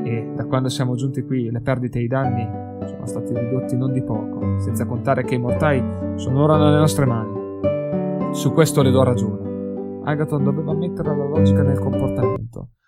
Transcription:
nylon-string guitar
Already playing: D3 A3 D4 F#4
2.24 G2 F#5
2.53 B3
2.81 D4 E5
3.07 B4
3.35 D4 D5
3.62 B3
3.88 B4
4.14 B3
4.41 G2 C5
4.69 A3
4.96 E4
5.24 A4
5.48 F#2 D5
5.56 C5
5.61 D5
5.75 A3
6.01 D4
6.29 A4
6.53 G2 B4
6.80 G3
7.07 D4 C5
7.35 G4
7.64 D3 D5
7.92 F#3
8.20 C4 C5
8.49 F#4
8.80 G2 B4
9.15 G3
9.45 B3
9.77 G4
10.08 B3
10.39 G3
10.70 G4
11.05 G3 A4
11.35 G2 B4
11.65 G3
11.93 D4 D5
12.22 G4 C5

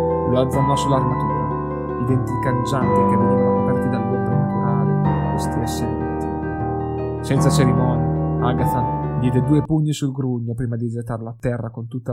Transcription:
harp
Already playing: E1 E2 E3 C4 G4 G5 A5
0.10 C5
0.33 G4
0.53 D2 B5
0.71 C5
0.93 C4 F#4
1.10 B5
1.29 C5
1.51 F#4
1.70 C5
1.89 F#4
2.08 A2
2.27 B5
2.45 C5
2.64 F#4
2.81 G1 G2 B5
3.01 D5
3.20 B3 G4
3.37 B5
3.56 D5
3.76 G4
3.94 D5
4.13 G4
4.31 D3
4.49 B5
4.67 D5
4.85 G4
5.04 D#1 D#2 A#5
5.24 D#5
5.43 A#3 G4
5.63 A#5
5.81 D#5
6.00 G4
6.22 D#5
6.42 G4
6.60 A#2
6.80 A#5
6.98 D#5
7.18 G4
7.36 D#1 D#2 C#6
7.57 C#5
7.76 C#4 G4
7.96 C#6
8.16 C#5
8.39 G4
8.58 D2 A5
8.81 D5
9.02 D4 F#4
9.24 A5
9.44 D5

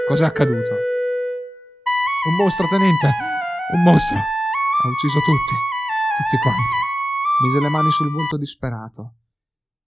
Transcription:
clarinet
Already playing: B4
0.13 B4
0.35 A4
0.54 B4
1.86 B5
2.07 C#6
2.22 B5
2.40 A5
2.62 B5
2.79 B5
3.01 G#5
3.20 F#5
3.42 F5
3.59 F#5
3.74 G#5
4.16 A5
4.54 C#6
4.73 D6
4.88 D6
4.92 C#6
5.05 C#6
5.09 B5
5.33 C#6
5.48 C#6
5.72 B5
5.89 A5
6.11 G#5
6.26 A5
6.43 B5
6.59 C#6
6.73 B5
6.83 C#6
7.25 D6
7.45 C#6
7.62 B5
7.78 D6
8.19 B5

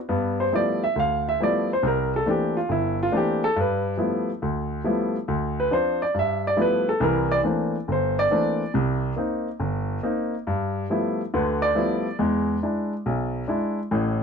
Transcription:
grand piano
0.09 G2 B3
0.40 C5
0.52 F3 G3 A3 B3 E4 D5
0.84 E5
0.96 D2 F5
1.29 E5
1.40 F3 G3 A3 B3 E4 D5
1.73 C5
1.83 C2
1.87 A#4
2.16 A4
2.26 E3 A3 A#3 C4 D4
2.30 G4
2.57 F4
2.69 G1 E4
3.03 F4
3.12 E3 A3 A#3 C4 D4
3.17 G4
3.44 A4
3.56 G2
3.61 B4
3.97 F3 G3 A3 B3 E4
4.42 D2
4.84 F3 G3 A3 B3 E4
5.28 D2
5.60 B4
5.71 F3 C4 D4 C5
6.02 D5
6.14 G2
6.19 E5
6.47 D5
6.57 F3 G3 A3 B3 E4
6.62 B4
6.89 A4
7.00 C2 E3 A#4
7.32 D5
7.43 E3 A3 A#3 C4 D4
7.88 G1
7.92 C5
8.19 D5
8.31 E3 A3 A#3 C4 D4
8.74 C2 C3
9.16 A#3 C4 D#4
9.60 G1
10.03 A#3 C4 D#4
10.47 G2
10.90 F3 G3 A3 B3 E4
11.34 D2 D3 B4
11.62 D5
11.75 F3 G3 A3 B3 E4
12.19 E2 G#3
12.63 G#3 D4 E4
13.06 B1
13.48 G#3 D4 E4
13.91 A1 A2

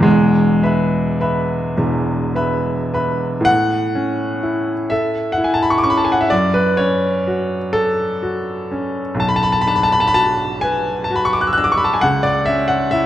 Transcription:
grand piano
0.00 E2 G#3
0.05 E1
0.63 B4 E5 B5
1.21 B4 E5 B5
1.78 E1 E2
2.35 B4 E5 B5
2.94 B4 E5 B5
3.41 A2
3.45 F#5
3.95 C#4
4.43 E4
4.90 A4 E5
5.32 F#5
5.38 E4
5.44 G#5
5.54 A5
5.62 B5
5.70 C#6
5.78 D6
5.84 C#4 C#6
5.90 B5
5.97 A5
6.05 G#5
6.12 F#5
6.21 E5
6.30 F#2 D5
6.54 B4
6.77 C#4 C#5
7.27 F#4
7.73 A4
8.23 F#4
8.71 C#4
9.15 B1
9.20 A5
9.28 B5
9.36 A5
9.43 B5
9.52 A5
9.61 B5
9.67 D4 A5
9.76 B5
9.83 A5
9.92 B5
10.00 A5
10.07 B5
10.14 F#4 A5
10.61 B4 G#5
11.04 A5
11.11 F#4
11.16 B5
11.25 C#6
11.33 D6
11.41 F#6
11.47 E6
11.53 F#6
11.58 D4 E6
11.64 D6
11.72 C#6
11.78 B5
11.84 A5
11.94 G#5
12.01 C#2 F#5
12.23 D5
12.46 C#4 E5
12.68 F#5
12.91 E4 E5

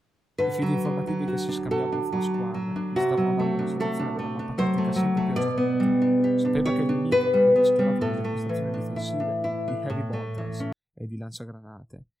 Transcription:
nylon-string guitar
0.38 D3 B4
0.62 F#3
0.85 D4
1.07 F#3
1.28 F#4
1.49 D4
1.71 F#4 A4
1.92 D4
2.12 F#3
2.34 D4
2.54 F#3
2.76 D4
2.96 C3 F#4
3.17 F#3
3.39 A3
3.59 D4
3.80 A3 A4
3.99 D4
4.19 A3
4.39 D4
4.58 F#3 C5
4.78 A3
4.96 F#3
5.17 A3
5.36 B2 D5
5.58 B3
5.80 G3
6.02 D4
6.24 G4
6.45 D4
6.65 G4 C#5
6.89 D4
7.11 B3 B4
7.34 G3
7.56 B3
7.79 G3
8.01 A2 A4
8.24 A3
8.49 E3
8.74 D4
8.96 E4
9.20 D4
9.44 E4
9.68 D4
9.90 A2
10.13 A3
10.38 E3
10.60 C#4

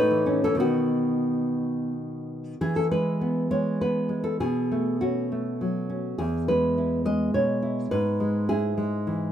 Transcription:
nylon-string guitar
Already playing: A2 D#4 B4
0.10 E3
0.26 C#4
0.44 E3 C#4 A4
0.55 B2 D#3
0.60 B3 F#4
2.61 E3 G#4
2.76 A4
2.91 G#3 B4
3.21 B3
3.51 G#3 C#5
3.81 B3 B4
4.09 G#3
4.24 A4
4.40 B2 G#4
4.71 A3
5.01 C#4 F#4
5.32 A3
5.61 F#3
5.89 C#4
6.18 E2 G#4
6.48 G#3 B4
6.78 E4
7.05 G#3 D#5
7.34 B2 C#5
7.62 E4
7.91 G#2 B4
8.20 G#3
8.49 E4 G#4
8.78 G#3
9.07 E3

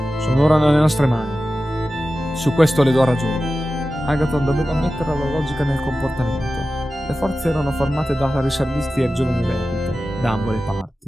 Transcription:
pipe organ
Already playing: A1 A2 C5
0.11 E4
0.35 A3 B4
0.61 E4
0.86 A3 A4
1.12 G3
1.38 A3
1.64 E4
1.89 E1 E2 A5
2.15 C4
2.40 E4
2.65 C4
2.90 G4
3.15 C4
3.40 E4 G5
3.66 C4
3.90 D1 D2 F5
4.15 B3
4.40 F4
4.54 G5
4.63 B3 F5
4.72 E5
4.81 F5
4.90 C1 C2 A5
5.15 C4
5.40 G4
5.65 C4
5.90 E4
6.15 C4
6.40 G4 G5
6.65 C4
6.90 C1 C2 F5
7.16 C4
7.41 A4
7.66 C4
7.91 C1 C2 E5
8.16 C4
8.41 G4
8.66 C4
8.91 F1 F2
9.18 C4
9.42 A4 C5
9.68 C4
9.93 G1 G2 B4
10.20 G3
10.46 G4
10.72 G3

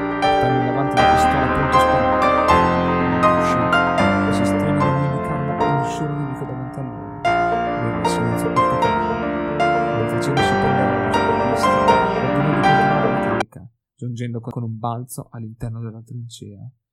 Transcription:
grand piano
Already playing: A#1 G4 A#4 G5 A#5
0.00 D4
0.11 G4
0.22 G4 A4 D5 G5
0.37 G4
0.49 D4
0.62 G4
0.75 D4
0.87 G4
0.97 D#1 D#2 G4 D#5 G5
1.11 D#4
1.24 C4
1.37 D#4
1.49 C4
1.63 D#4
1.73 F4 C5 G5 C6
1.88 D#4
2.00 C4
2.12 D#4
2.22 C4 D5 D6
2.38 D#4
2.48 F1 F2 C5 A5 C6
2.63 D#4
2.76 C4
2.88 D#4
3.00 C4
3.12 D#4
3.23 F4 D#5 C6 D#6
3.38 D#4
3.50 C4
3.61 D#4
3.73 C4 F5 F6
3.87 D#4
3.98 G1 G2 F4 D5 F5
4.13 D4
4.28 A#3
4.41 D4
4.54 A#3
4.69 D4
4.80 F2 C5 A5 C6
4.95 F4
5.09 A3
5.23 F4
5.36 A3
5.49 F4
5.58 A#1 D3 A#3 F4 F5 A#5
5.62 A#4
7.25 A#1 F4 F5
7.39 F3
7.52 A#3
7.67 D4
7.81 F3
7.93 F2
8.05 F3 A#4 A#5
8.18 A#3
8.32 D4
8.45 A#3
8.56 F3 C5 C6
8.71 F2
8.82 D2 A#4 A#5
8.97 F3
9.10 A#3
9.22 D4
9.35 F3
9.48 D3
9.60 F3 F4 F5
9.75 A#3
9.88 D4
10.00 A#3
10.13 F3
10.25 D3
10.37 G1 G4 G5
10.52 G3
10.64 A#3
10.78 D4
10.90 G3
11.03 D2
11.14 G3 A#4 A#5
11.29 A#3
11.40 D4
11.52 A#3
11.63 G3 C5 C6
11.77 D2
11.88 A#1 A#4 A#5
12.02 G3
12.16 A#3
12.28 D4
12.40 G3
12.53 A#2
12.63 G3 G4 G5
12.79 A#3
12.91 D4
13.04 A#3
13.17 G3
13.31 A#2

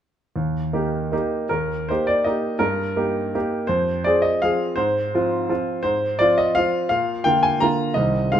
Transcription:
grand piano
0.36 D#2
0.73 A#3 D#4 G4
1.12 A#3 D#4 G4
1.49 D#2 A#4
1.89 A#3 D#4 G4 C5
2.07 D5
2.24 A#3 D#4 G4 D#5
2.59 G2 A#4
2.96 A#3 D#4 G4
3.35 A#3 D#4 G4
3.67 F2 C5
4.04 F3 C4 G#4 D5
4.22 D#5
4.42 F3 C4 G#4 F5
4.76 G#2 C5
5.15 F3 C4 F4
5.49 F3 C4 F4
5.83 G#2 C5
6.19 F3 C4 F4 D5
6.38 D#5
6.55 F3 C4 F4 F5
6.89 A#2 F5
7.24 D3 A#3 F4 G5
7.43 G#5
7.60 D3 A#3 F4 A#5
7.94 C2 D#3 G3 C4 D#5
8.32 G#2 D#3 G#3 C4 F5

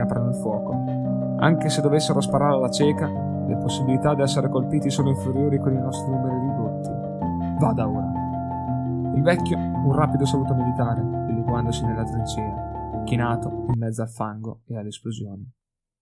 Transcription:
felt piano
Already playing: C3 G3 D#4 D5 G5
0.00 D#5
0.17 D5
0.34 D#5
0.53 D5
0.71 C3 G5
0.87 D5
1.05 G3 D#5
1.22 D5
1.39 D#4 D#5
1.58 G5
1.75 D#5
1.92 G5
2.09 G3 D#5
2.29 D5
2.45 D#5
2.64 D5
2.81 G2 A#5
2.96 D5
3.15 D3 F5
3.33 D#5
3.50 F5
3.69 A#5
3.88 F5
4.07 A#5
4.25 D3 F5
4.43 D5
4.62 F5
4.81 D5
4.98 G2 A#5
5.17 D5
5.36 D3 F5
5.57 D#5
5.76 F5
5.94 A#5
6.12 F5
6.30 A#5
6.48 D3 F5
6.65 D5
6.85 F5
7.03 D5
7.21 F2 A5
7.40 F5
7.57 C3 A5
7.78 G5
7.94 F5
8.15 A5
8.33 F5
8.51 A5
8.67 C3 F5
8.85 F4
9.04 F5
9.20 F4
9.38 F2 A5
9.54 F5
9.74 C3 A5
9.90 G5
10.08 F5
10.26 A5
10.45 F5
10.60 A5
10.78 C3 F5
10.96 F4
11.13 F5
11.30 F4
11.48 D2 A5
11.65 F5
11.83 A2 A5
12.02 G5
12.19 F5
12.38 A5
12.57 F5
12.75 A5
12.93 A2 F5
13.13 F4
13.31 F5
13.51 F4
13.69 C2 A#5

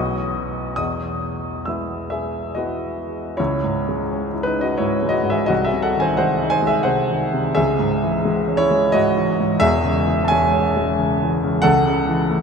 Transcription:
grand piano
Already playing: B1 F#3 B3 F#4 D#5 D#6
0.76 E2 D#5 D#6
1.65 G#3 B3 E4 E5 E6
2.10 G#4 E5
2.55 G#3 B3 E4 F#4 D#5
3.37 C#2 E4 C#5
3.64 G#2
3.89 G#3
4.11 C#4
4.34 E4
4.43 D#4 B4
4.58 C#4 D#5
4.62 F#4
4.78 G#2 E4 C#5
5.03 G#3
5.09 F#4 D#5
5.23 G#2
5.30 G#4 E5
5.46 C2 F#4 D#5
5.65 G#4 E5
5.73 C3
5.82 A4 F#5
5.96 D#3 G#5
6.02 C5
6.17 G#3 C5 F#5
6.42 D#4
6.50 C5 G#5
6.62 G#3
6.67 G#4 E5
6.83 C3 C5 F#5
7.10 D#3
7.33 C3
7.55 C#2 G#4 E5
7.79 G#2
8.03 E3
8.25 G#3
8.48 C#4
8.57 E4 C#5
8.71 G#3
8.92 G#2 F#4 D#5
9.16 E3
9.40 G#2
9.60 E1 E2 G#4 E5
9.84 C#3
10.07 E3
10.25 G#5 A5
10.30 G#3 C#5
10.53 C#4
10.77 G#3
10.98 C#3
11.23 E3
11.44 C#3
11.62 C#2 A4 F#5
11.86 C#3
12.09 E3
12.31 A3

